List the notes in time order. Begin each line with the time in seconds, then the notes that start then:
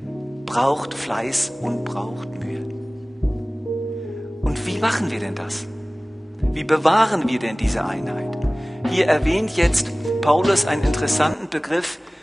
0.02 C#3 G#3 B3
0.07 D#4 F4
0.15 F#4
0.69 C#4 A#4
0.84 D#4 B4
1.09 F4 C#5
1.25 F#4 D#5
1.49 D#4 B4
1.60 B2 G#3 C#4
1.66 D#4 F#4
2.41 A2 B3 C4
2.46 E4 G4
3.21 G#2 A#3 B3, kick
3.27 D#4 F#4
3.63 A#4, closed hi-hat
4.05 G#4
4.43 G#2 A#3 B3 F#4, kick, closed hi-hat
4.48 D#4 F#4
4.65 G#2 A#3 B3 G#4
4.70 D#4 G#4
5.23 closed hi-hat
6.02 closed hi-hat
6.40 C#3 G#3 B3, kick
6.45 D#4 F#4
6.84 closed hi-hat
7.24 snare
7.61 C#3 G#3 B3 G#5, kick
7.65 D#4 F4, closed hi-hat
7.84 C#3 G#3 B3 F5
7.89 D#4 F4
8.02 B2 G#3 C#4 F#5
8.07 D#4 F#4
8.28 G#5
8.43 F5, kick, closed hi-hat
8.82 A2 B3 C4 F#5, snare
8.87 E4 G4
9.09 E5
9.22 E5, kick, closed hi-hat
9.61 G#2 B2 G#3 A#3 B3 F#4 A#4, kick, shaker
9.67 D#4 F#4
9.89 shaker
10.04 A#4, closed hi-hat, shaker
10.44 G#4, snare, shaker
10.68 shaker
10.81 G#2 A#3 B3, kick
10.85 D#4 F#4, closed hi-hat, shaker
11.06 G#2 A#3 B3 D#4, shaker
11.11 D#4 F#4
11.23 shaker